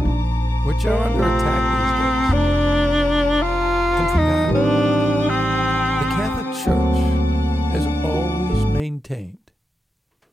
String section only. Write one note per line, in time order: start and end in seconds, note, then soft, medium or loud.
0.05 4.43 C5 medium
0.05 6.63 A5 medium
0.05 4.43 A#5 medium
0.05 4.43 D6 medium
4.48 8.80 C4 medium
4.48 6.65 G5 medium
4.48 6.64 D#6 medium
6.67 8.80 F#5 medium
6.67 8.80 A5 medium
6.67 8.80 D6 medium